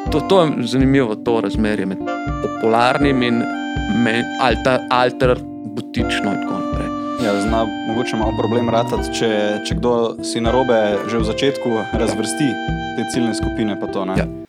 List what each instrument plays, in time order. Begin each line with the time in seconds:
Already playing: harmonica G4
0.06 steel-string acoustic guitar G2 B3 D4, harmonica F4, kick
0.81 steel-string acoustic guitar D3, kick
1.27 steel-string acoustic guitar D4
1.54 steel-string acoustic guitar D2, kick
2.00 steel-string acoustic guitar F4
2.07 harmonica C5 D5 F5
2.27 steel-string acoustic guitar D3, kick
2.31 harmonica D5
2.56 harmonica F5
2.80 harmonica F5
3.01 steel-string acoustic guitar G2 B3 D4 F4, kick
3.05 harmonica D5
3.29 harmonica F5
3.55 harmonica G5
3.76 steel-string acoustic guitar D3, kick
4.23 steel-string acoustic guitar D4
4.50 steel-string acoustic guitar D2, kick
4.97 steel-string acoustic guitar F4
5.23 steel-string acoustic guitar D3, kick
5.97 steel-string acoustic guitar G2 B3 D4 F4, kick
6.03 harmonica F5
6.47 harmonica D5
6.72 steel-string acoustic guitar D3, kick
7.19 steel-string acoustic guitar D4, harmonica F5
7.47 steel-string acoustic guitar D2, harmonica G5, kick
7.94 steel-string acoustic guitar F4
8.21 steel-string acoustic guitar A2, kick
8.25 harmonica A#5
8.68 steel-string acoustic guitar B2
8.96 steel-string acoustic guitar C3 A#3 E4 G4, kick
9.00 harmonica G5
9.71 steel-string acoustic guitar E3, kick
10.19 steel-string acoustic guitar E4
10.46 steel-string acoustic guitar G2, harmonica C5 E5 G5, kick
10.92 steel-string acoustic guitar G4, harmonica A4 B4 D5
11.19 steel-string acoustic guitar E3, kick
11.23 harmonica C5
11.70 harmonica G5
11.92 steel-string acoustic guitar C3 A#3 E4 G4, kick
11.98 harmonica C5 E5 G5
12.68 steel-string acoustic guitar E3, kick
13.14 steel-string acoustic guitar E4
13.40 steel-string acoustic guitar G2, kick
13.88 steel-string acoustic guitar G4
14.16 steel-string acoustic guitar E3, kick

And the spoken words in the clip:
To, to je zanimivo, to razmerje med popularnim in me, alter, alter butično in tako naprej. Ja, zna mogoče malo problem ratati, če, če kdo si na robe že v začetku razvrsti te ciljne skupine. To, ne. Ja.